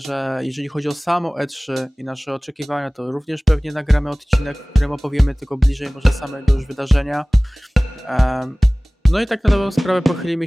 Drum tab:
HH |x-----------x-----------x-----------x-----------|x--x--x--x--x--x--x--x--x--x--x--x--x--x--x--x--|x--x--x--x--x--x--x--x--x--x--x--x--------------|
SD |------------------------------------------------|------------r--------------------r--r-----------|------------r-----------------------o---o---o---|
BD |------------------------------------------------|o-----o-----o-----o-----o-----o-----o-----o-----|o-----o-----o-----o-----o-----o-----o-----------|